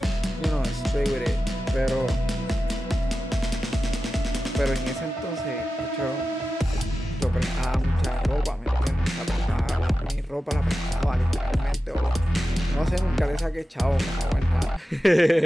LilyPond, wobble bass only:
\new Staff \with { instrumentName = "Wobble bass" } { \clef bass \time 4/4 \key b \minor \tempo 4 = 146 r1 | r1 | r1 | r1 |
\key e \minor e,,8 r4. e,,4 r8 e,,8~ | e,,8 r8 b,,8 r4 g,,8 r8 e,8 | e,,8 r4. e,,4 r8 e,,8~ | e,,8 r8 b,,8 r2 r8 |
e,,8 r4. e,,4 r8 e,,8 | }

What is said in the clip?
you know, straight with it. Pero, pero en ese entonces, hecho, yo prestaba mucha ropa, ¿me entiendes? O sea, prestaba la, mi ropa la prestaba literalmente o no sé, nunca le saqué chavo, me cago en nada.